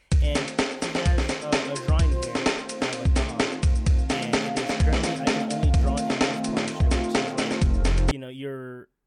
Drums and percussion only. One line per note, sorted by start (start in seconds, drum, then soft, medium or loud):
0.12 kick loud
0.12 ride medium
0.12 shaker soft
0.24 shaker soft
0.35 snare medium
0.35 ride medium
0.35 shaker medium
0.48 ride soft
0.48 shaker soft
0.59 snare loud
0.59 ride medium
0.59 shaker soft
0.71 shaker soft
0.82 snare soft
0.82 ride medium
0.82 shaker medium
0.95 snare soft
0.95 shaker soft
1.06 kick loud
1.06 ride medium
1.06 shaker soft
1.18 snare soft
1.18 shaker soft
1.29 snare soft
1.29 ride medium
1.29 shaker medium
1.41 shaker soft
1.52 snare loud
1.52 ride medium
1.52 shaker soft
1.65 shaker soft
1.76 ride medium
1.76 shaker medium
1.88 kick medium
1.88 shaker soft
1.99 kick loud
1.99 ride medium
1.99 shaker soft
2.12 shaker soft
2.22 ride medium
2.22 shaker medium
2.35 snare soft
2.35 shaker soft
2.46 snare loud
2.46 ride medium
2.46 shaker soft
2.58 shaker soft
2.69 ride medium
2.69 shaker medium
2.82 snare medium
2.82 shaker soft
2.93 ride medium
2.93 shaker soft
3.05 kick medium
3.05 shaker soft
3.16 snare soft
3.16 ride medium
3.16 shaker medium
3.29 shaker soft
3.40 snare loud
3.40 ride medium
3.40 shaker soft
3.52 shaker soft
3.63 kick loud
3.63 ride medium
3.63 shaker medium
3.75 shaker soft
3.86 kick loud
3.86 ride medium
3.86 shaker soft
3.99 shaker soft
4.10 snare soft
4.10 ride medium
4.10 shaker medium
4.22 ride soft
4.22 shaker soft
4.33 snare loud
4.33 ride medium
4.33 shaker soft
4.46 shaker soft
4.57 snare soft
4.57 ride medium
4.57 shaker medium
4.69 snare soft
4.69 shaker soft
4.80 kick loud
4.80 ride medium
4.80 shaker soft
4.93 snare soft
4.93 shaker soft
5.04 snare soft
5.04 ride medium
5.04 shaker medium
5.16 shaker soft
5.27 snare loud
5.27 ride medium
5.27 shaker soft
5.40 shaker soft
5.51 ride medium
5.51 shaker medium
5.63 kick medium
5.63 shaker soft
5.74 kick loud
5.74 ride medium
5.74 shaker soft
5.87 shaker soft
5.97 ride medium
5.97 shaker medium
6.10 snare soft
6.10 shaker soft
6.21 snare loud
6.21 ride medium
6.21 shaker soft
6.33 shaker soft
6.44 ride medium
6.44 shaker medium
6.57 snare medium
6.57 shaker soft
6.68 ride medium
6.68 shaker soft
6.80 kick medium
6.80 shaker soft
6.91 snare soft
6.91 ride medium
6.91 shaker medium
7.04 shaker soft
7.15 snare loud
7.15 ride medium
7.15 shaker soft
7.27 shaker soft
7.38 snare soft
7.38 ride medium
7.38 shaker medium
7.51 snare soft
7.51 shaker soft
7.61 kick loud
7.61 ride medium
7.61 shaker soft
7.74 shaker soft
7.85 snare soft
7.85 ride medium
7.85 shaker medium
7.97 ride soft
7.97 shaker soft
8.08 shaker soft